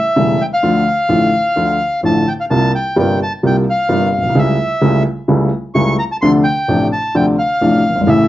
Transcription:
Already playing: E5
0.16 E1 E2 C#3 G3 A3 E4
0.42 G5
0.54 F5
0.63 D2 D3 F3 A3 F4
1.09 A1 A2 D3 F3 A3 F4
1.56 D2 D3 F3 A3 F4
2.03 A1 A2 D3 F3 A3 F4 A5
2.28 G5
2.40 F5
2.50 C2 C3 G3 A#3 F4 A5
2.75 G5
2.96 G1 G2 C3 G3 A#3 F4 G5
3.23 A5
3.43 C2 C3 G3 A#3 F4 G5
3.70 F5
3.88 G1 G2 C3 G3 A#3 F4
4.18 A#1
4.23 B1
4.29 C2
4.35 C#2 C#3 G3 A3 E4 E5
4.81 C#2 C#3 G3 A3 E4
5.28 C#2 C#3 G3 A3 E4
5.75 C#2 C#3 G3 A3 E4 C#6
5.99 A#5
6.12 A5
6.21 D2 C3 D3 F3 A3 D4 C6
6.43 G5
6.68 A1 A2 C3 F3 A3 D4
6.92 A5
7.14 D2 C3 D3 F3 A3 D4 G5
7.38 F5
7.61 A1 A2 C3 F3 A3 D4
7.89 F#1
7.95 G1
8.01 G#1
8.07 A1 A2 C#3 E3 A3 E4 E5

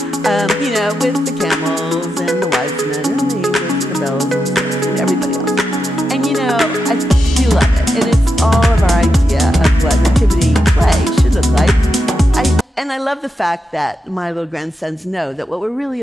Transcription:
Already playing: E3 B3 C#4 G#4
0.13 C#4, shaker
0.24 B4, shaker
0.39 shaker
0.50 B4, cross-stick, clap, shaker
0.65 shaker
0.75 G#4, shaker
0.90 shaker
1.01 C#4, shaker
1.15 C#4, shaker
1.26 shaker
1.40 G#4, shaker
1.51 cross-stick, clap, shaker
1.66 C#4, shaker
1.77 shaker
1.91 E4, shaker
2.03 shaker
2.17 C#4, shaker
2.28 B4, shaker
2.42 cross-stick, shaker
2.53 B4, cross-stick, clap, shaker
2.68 shaker
2.79 G#4, shaker
2.93 shaker
3.04 C#3 F#3 B3 C#4 D#4 G#4, shaker
3.18 C#4, shaker
3.30 shaker
3.44 G#4, shaker
3.55 cross-stick, clap, shaker
3.69 C#4, shaker
3.81 shaker
3.95 D#4, shaker
4.06 shaker
4.20 C#4, shaker
4.31 B4, shaker
4.46 shaker
4.57 B4, cross-stick, clap, shaker
4.72 shaker
4.82 G#4, shaker
4.97 shaker
5.08 C#4, shaker
5.22 C#4, shaker
5.33 shaker
5.47 G#4, shaker
5.59 cross-stick, clap, shaker
5.73 C#4, shaker
5.84 shaker
5.98 D#4, shaker
6.10 shaker
6.23 C#4, shaker
6.34 G#4, shaker
6.49 cross-stick, shaker
6.60 D#4, cross-stick, clap, shaker
6.74 G#4, shaker
6.85 C#4, shaker
7.00 shaker
7.10 C#2 C#3 G#3 B3 C#4 E4, kick, closed hi-hat, crash, high bongo, shaker
7.26 muted conga, shaker
7.36 B3, open hi-hat, shaker
7.51 closed hi-hat, low bongo, muted conga, low conga, shaker
7.61 C#4, kick, cross-stick, clap, closed hi-hat, high conga, shaker
7.76 muted conga, shaker
7.87 B3, open hi-hat, high conga, shaker
8.01 closed hi-hat, high bongo, low bongo, muted conga, shaker
8.13 C#4, kick, mid tom, open hi-hat, shaker
8.27 E4, shaker
8.38 D#2, open hi-hat, muted conga, shaker
8.52 G#3, cross-stick, closed hi-hat, mid tom, low bongo, high conga, shaker
8.63 kick, cross-stick, clap, closed hi-hat, muted conga, shaker
8.78 G#4, kick, low conga, shaker
8.89 G#1, open hi-hat, low bongo, muted conga, shaker
9.03 D#2 E4, closed hi-hat, high conga, shaker
9.14 C#4, kick, closed hi-hat, high bongo, shaker
9.29 muted conga, shaker
9.40 B3, open hi-hat, shaker
9.54 C#2, closed hi-hat, low bongo, muted conga, low conga, shaker
9.65 C#4, kick, cross-stick, clap, closed hi-hat, high conga, shaker
9.80 muted conga, shaker
9.90 B1 B3, open hi-hat, high conga, shaker
10.05 closed hi-hat, high bongo, low bongo, shaker
10.16 C#4, kick, open hi-hat, shaker
10.30 E4, low conga, shaker
10.41 D#2, mid tom, open hi-hat, muted conga, high conga, shaker
10.55 G#3, cross-stick, closed hi-hat, low bongo, shaker
10.67 kick, cross-stick, clap, closed hi-hat, shaker
10.81 G#4, kick, low conga, shaker
10.92 open hi-hat, low bongo, muted conga, shaker
11.06 E4, closed hi-hat, shaker
11.18 C#2 D#3 B3 C#4 F#4, kick, closed hi-hat, high bongo, shaker
11.32 muted conga, shaker
11.43 B3, open hi-hat, shaker
11.57 closed hi-hat, low bongo, muted conga, low conga, shaker
11.68 C#4, kick, cross-stick, clap, closed hi-hat, high conga, shaker
11.83 muted conga, shaker
11.94 B3, open hi-hat, high conga, shaker
12.08 closed hi-hat, high bongo, low bongo, muted conga, shaker
12.19 C#4, kick, mid tom, open hi-hat, shaker
12.34 D#4, shaker
12.44 D#2, open hi-hat, muted conga, shaker

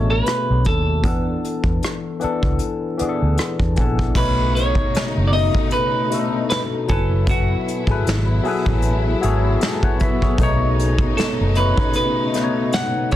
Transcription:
Already playing: A1 B2 A3 C#4 D4 G#4 C#5
0.10 B4
0.26 cross-stick, closed hi-hat
0.50 B1
0.65 D#2 A4, kick, closed hi-hat
1.03 E2 E3 B3 D4, kick, closed hi-hat
1.07 A4
1.44 closed hi-hat
1.64 E2, kick
1.83 cross-stick, closed hi-hat
2.19 E3 B3 D4, closed hi-hat
2.24 A4, muted fingered electric bass stroke
2.43 C#2, kick
2.59 closed hi-hat
2.98 E3 B3 D4, muted fingered electric bass stroke, closed hi-hat
3.02 G#4
3.09 A4
3.22 D2
3.38 cross-stick, closed hi-hat
3.60 E2, kick
3.76 A#1 E3 B3 D4, kick, closed hi-hat
3.81 A4
3.99 kick
4.15 B1 B2 C#3 A3 D#4 B4, kick, crash
4.19 C#5
4.55 C#5, closed hi-hat
4.75 kick
4.95 muted fingered electric bass stroke, snare, closed hi-hat
5.17 F#1
5.27 B2 D5
5.32 A3 D#4 D#5, open hi-hat
5.55 kick
5.71 B4, closed hi-hat
6.10 B2 A3 D4, closed hi-hat
6.14 A4
6.19 D#4
6.50 B4, snare, closed hi-hat
6.87 F#1 B2 F#3 B3 E4 A4 G#5, kick, closed hi-hat
6.92 B4
7.27 F#4, kick, closed hi-hat
7.68 closed hi-hat
7.87 G#1 F#3 E4 G#4 A4, kick
7.91 B4
8.07 G#1, snare, closed hi-hat
8.43 F#3 E4 G#4 A4, open hi-hat
8.48 B4
8.66 A1, kick
8.82 closed hi-hat
9.21 G#1 F#3 E4 G#4 A4, closed hi-hat
9.26 C#5
9.61 E5 A5, snare, closed hi-hat
9.83 C#5 F#5, kick
10.00 B4 E5, kick, closed hi-hat
10.22 G#4 C#5, kick
10.38 B1 B2 C#3 A3 D#4, kick, closed hi-hat
10.43 C#5
10.79 closed hi-hat
10.98 kick
11.17 A4, muted fingered electric bass stroke, snare, closed hi-hat
11.41 F#1
11.55 B2 A3 D#4 B4, closed hi-hat
11.59 C#5
11.78 kick
11.93 B4, closed hi-hat
12.33 B2 A3 D#4, snare, closed hi-hat
12.37 B4
12.44 C#5
12.73 F#5, snare, closed hi-hat
13.10 G#2 B2 F#3 E4, closed hi-hat

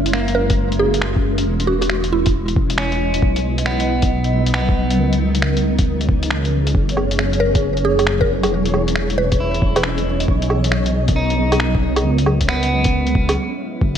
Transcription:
Already playing: F#1 G#3 C#4 E4 F#4 A#4 E5
0.06 closed hi-hat
0.13 A#3, finger snap
0.28 closed hi-hat
0.35 A#4
0.50 kick, closed hi-hat
0.72 closed hi-hat
0.79 G#4
0.94 closed hi-hat
1.02 finger snap
1.16 kick
1.38 closed hi-hat
1.46 E1
1.60 closed hi-hat
1.67 F#4
1.75 E4
1.81 F#4, closed hi-hat
1.90 finger snap
2.04 closed hi-hat
2.12 E4
2.26 B4 D#5, kick, closed hi-hat
2.48 closed hi-hat
2.56 kick
2.70 closed hi-hat
2.78 C#4, finger snap
2.92 closed hi-hat
3.14 closed hi-hat
3.22 B1 F#3, kick
3.36 D#4, closed hi-hat
3.58 B3, closed hi-hat
3.66 B3, finger snap
3.80 closed hi-hat
4.02 A#4, kick, closed hi-hat
4.24 closed hi-hat
4.46 closed hi-hat
4.54 B3, finger snap
4.69 kick
4.90 closed hi-hat
4.99 C#2 E3
5.13 closed hi-hat
5.35 closed hi-hat
5.42 C#5, finger snap
5.57 closed hi-hat
5.64 G#4
5.78 C#4, kick, closed hi-hat
6.01 closed hi-hat
6.09 kick
6.23 closed hi-hat
6.30 finger snap
6.45 closed hi-hat
6.67 closed hi-hat
6.75 F#1 F#3 C#4 C#5, kick
6.89 closed hi-hat
6.97 low woodblock
7.08 A#3, closed hi-hat
7.19 finger snap
7.33 closed hi-hat
7.40 A#4
7.55 E4, kick, closed hi-hat
7.77 closed hi-hat
7.85 G#4
7.99 closed hi-hat, low woodblock
8.07 finger snap
8.21 A#4, kick
8.43 closed hi-hat, low woodblock
8.51 E1 E3
8.65 closed hi-hat
8.74 low woodblock
8.85 B3, closed hi-hat
8.96 finger snap
9.10 closed hi-hat
9.18 B4
9.32 D#5, kick, closed hi-hat
9.40 E4
9.54 closed hi-hat
9.62 kick
9.76 B4, closed hi-hat, low woodblock
9.83 finger snap
9.98 closed hi-hat
10.20 closed hi-hat
10.28 B1 F#3, kick
10.42 closed hi-hat
10.50 low woodblock
10.57 A#4
10.64 closed hi-hat
10.72 finger snap
10.86 closed hi-hat
11.08 kick, closed hi-hat
11.16 D#4
11.30 closed hi-hat
11.52 closed hi-hat, low woodblock
11.60 finger snap
11.75 kick
11.96 closed hi-hat, low woodblock
12.05 C#2 G#3
12.18 closed hi-hat
12.25 C#4, low woodblock
12.41 kick, closed hi-hat
12.48 B3, finger snap
12.63 closed hi-hat
12.84 kick, closed hi-hat
13.07 closed hi-hat
13.15 kick
13.29 closed hi-hat, low woodblock
13.81 F#1, kick

